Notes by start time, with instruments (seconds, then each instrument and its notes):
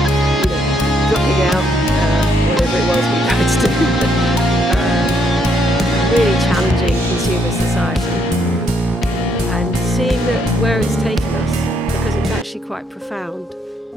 Already playing: fingered electric bass C#2, distorted electric guitar G#3
0.06 distorted electric guitar D#4 G#4, lead electric guitar G#4 G#5, ride
0.10 distorted electric guitar C#4
0.43 fingered electric bass C#2, distorted electric guitar C#3 G#3 C#4 D#4 G#4, lead electric guitar G#4 G#5, kick, ride
0.78 fingered electric bass C#2, distorted electric guitar C#4 D#4 G#4, ride
1.15 fingered electric bass C#2, distorted electric guitar G#3 C#4 D#4 G#4, lead electric guitar F4 F5, ride
1.49 fingered electric bass C#2, lead electric guitar D#4 D#5, distorted electric guitar D#4 G#4, snare, ride
1.54 distorted electric guitar C#4
1.87 fingered electric bass G#1, distorted electric guitar G#3 C#4 D#4 G#4, ride
2.22 distorted electric guitar C#4 D#4 G#4, ride
2.57 fingered electric bass A#1, distorted electric guitar A#2 F3 A#3 C4 F4, lead electric guitar C#4 C#5, kick, crash
2.94 fingered electric bass A#2, distorted electric guitar A#3 C4 F4, ride
3.29 fingered electric bass A#1, distorted electric guitar F3 A#3 C4 F4, lead electric guitar C4 C5, ride
3.65 fingered electric bass A#1, distorted electric guitar A#3 C4 F4, snare, ride
4.01 fingered electric bass A#1, distorted electric guitar F3 A#3 C4 F4, ride
4.37 lead electric guitar A#3 A#4, distorted electric guitar A#3 C4 F4, ride
4.72 fingered electric bass A#1, distorted electric guitar A#2 F3 A#3 C4 F4, lead electric guitar C#4 C#5, kick, ride
5.08 fingered electric bass A#1, distorted electric guitar A#3 C4 F4, ride
5.44 fingered electric bass A#1, distorted electric guitar F3 A#3 C4 F4, ride
5.80 fingered electric bass A#1, distorted electric guitar A#3 C4 F4, snare, ride
6.16 fingered electric bass A#1, distorted electric guitar F3 A#3 C4 F4, ride
6.51 distorted electric guitar A#3 C4 F4, snare
6.70 floor tom
6.88 fingered electric bass A#1, distorted electric guitar A#2 F3 A#3, clean electric guitar A#2, kick, crash
7.23 fingered electric bass A#1, distorted electric guitar A#2 F3, closed hi-hat
7.59 fingered electric bass A#1, distorted electric guitar A#2 F3, clean electric guitar C4, closed hi-hat
7.95 fingered electric bass A#1, distorted electric guitar A#2 F3 A#3, clean electric guitar A#3, kick, snare, closed hi-hat
8.30 fingered electric bass F2, distorted electric guitar A#2 F3, clean electric guitar F3, closed hi-hat
8.68 fingered electric bass A#1, clean electric guitar A#3, closed hi-hat
9.02 fingered electric bass A#1, distorted electric guitar A#2 F3 A#3, clean electric guitar A#2, kick, closed hi-hat
9.39 fingered electric bass A#1, distorted electric guitar A#2 F3, closed hi-hat
9.74 fingered electric bass A#1, distorted electric guitar A#2 F3, clean electric guitar C4, closed hi-hat
10.09 fingered electric bass A#1, distorted electric guitar A#2 F3 A#3, clean electric guitar A#3, kick, snare, closed hi-hat
10.45 fingered electric bass A#1, distorted electric guitar A#2 F3, clean electric guitar F3, closed hi-hat
10.81 fingered electric bass D2, clean electric guitar A#3, closed hi-hat
11.16 fingered electric bass D#1, overdriven electric guitar D#2 A#2 D#3, clean electric guitar D#2, kick, closed hi-hat
11.52 overdriven electric guitar D#2 A#2 D#3, clean electric guitar D#4, closed hi-hat
11.88 fingered electric bass D#1, overdriven electric guitar D#2 A#2 D#3, clean electric guitar A#3, closed hi-hat
12.25 overdriven electric guitar D#2 A#2 D#3, clean electric guitar D#4, snare, closed hi-hat